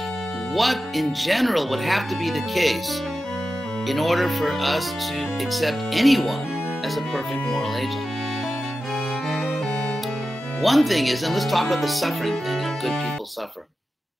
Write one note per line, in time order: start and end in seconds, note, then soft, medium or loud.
0.00 1.25 F#2 medium
0.00 0.85 A4 medium
0.00 1.20 A4 medium
0.00 1.21 F#5 medium
0.83 1.24 C#4 medium
1.24 1.46 D4 medium
1.44 1.64 E4 soft
1.64 2.06 A2 medium
1.64 2.02 F#4 medium
1.64 1.86 C#5 medium
1.64 3.22 A5 medium
1.84 2.03 B4 medium
2.03 2.47 G#2 medium
2.03 2.25 C#4 medium
2.03 2.26 A4 medium
2.24 2.47 B3 medium
2.24 2.44 B4 medium
2.44 2.86 F#2 medium
2.44 2.65 A3 medium
2.44 4.03 C#5 medium
2.65 2.73 E4 medium
2.86 3.25 E2 medium
2.86 3.08 D4 medium
3.06 3.26 C#4 medium
3.26 3.65 F#2 medium
3.26 3.68 B3 medium
3.26 4.83 B5 medium
3.66 4.08 A2 medium
3.66 3.88 A3 medium
3.86 4.08 B3 medium
4.05 4.46 G#2 medium
4.05 4.48 C#4 medium
4.05 4.84 B4 medium
4.46 4.85 F#2 medium
4.46 4.68 D4 medium
4.67 4.88 F4 medium
4.85 5.27 F2 medium
4.85 5.27 D4 medium
4.85 5.28 A4 medium
4.85 5.67 F5 medium
5.26 5.64 G#2 medium
5.26 5.47 C#4 medium
5.26 5.65 B4 medium
5.45 5.65 B3 medium
5.65 6.04 A2 medium
5.65 6.43 A3 medium
5.65 6.07 C#5 medium
5.65 6.46 F#5 medium
6.05 6.47 C#3 medium
6.05 6.25 B4 medium
6.27 6.34 A4 medium
6.44 6.84 E3 medium
6.44 6.63 C#4 medium
6.44 6.84 G#4 medium
6.44 6.85 G#5 medium
6.64 6.85 B3 medium
6.84 7.23 D#3 medium
6.84 7.05 A3 medium
6.84 6.92 G#4 medium
6.84 8.06 B5 medium
7.04 7.23 B3 medium
7.04 7.23 F#4 medium
7.24 7.66 C#3 medium
7.24 8.80 C#4 medium
7.24 7.32 E4 medium
7.44 7.65 B4 medium
7.64 8.04 G#2 medium
7.64 7.83 A4 medium
7.84 8.05 G#4 medium
8.04 8.45 A2 medium
8.04 8.45 F#4 loud
8.04 8.82 A5 medium
8.43 8.85 B2 medium
8.43 8.62 E4 medium
8.62 8.70 F#4 medium
8.82 9.23 C3 medium
8.82 9.61 C4 medium
8.82 9.22 G#4 loud
8.82 9.22 G#5 medium
9.22 9.64 D#3 medium
9.22 9.44 A4 medium
9.22 9.63 D#5 medium
9.43 9.64 C5 medium
9.62 10.03 C#3 medium
9.62 10.03 G#3 medium
9.62 10.03 A4 medium
9.62 10.02 F#5 medium
10.02 10.42 C3 medium
10.02 10.41 A3 medium
10.02 10.24 G#4 medium
10.02 11.21 E5 medium
10.22 10.42 F#4 medium
10.42 10.82 C#3 medium
10.42 10.83 B3 medium
10.42 11.21 E4 medium
10.82 11.23 B2 medium
10.82 11.04 A3 medium
11.02 11.21 G#3 medium
11.22 11.61 C#3 medium
11.22 11.63 A3 medium
11.22 11.42 A4 medium
11.22 12.06 F#5 medium
11.42 11.50 G#4 medium
11.62 12.03 D3 medium
11.62 11.81 E4 loud
11.62 11.70 F#4 medium
11.82 11.90 D4 medium
11.82 12.03 G#4 medium
12.02 12.43 E3 medium
12.02 12.10 C#4 medium
12.02 13.18 A4 medium
12.02 12.11 E5 medium
12.10 12.17 F#5 medium
12.16 12.43 E5 medium
12.22 12.41 G#4 medium
12.42 12.83 C#3 medium
12.42 12.62 F#4 medium
12.42 12.81 E5 medium
12.63 12.71 E4 medium
12.81 13.18 D3 medium
12.81 13.18 D4 medium
12.81 13.18 F#5 medium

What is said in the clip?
what in general would have to be the case in order for us to accept anyone as a perfect moral agent? One thing is, and let's talk about the suffering thing, you know, good people suffer.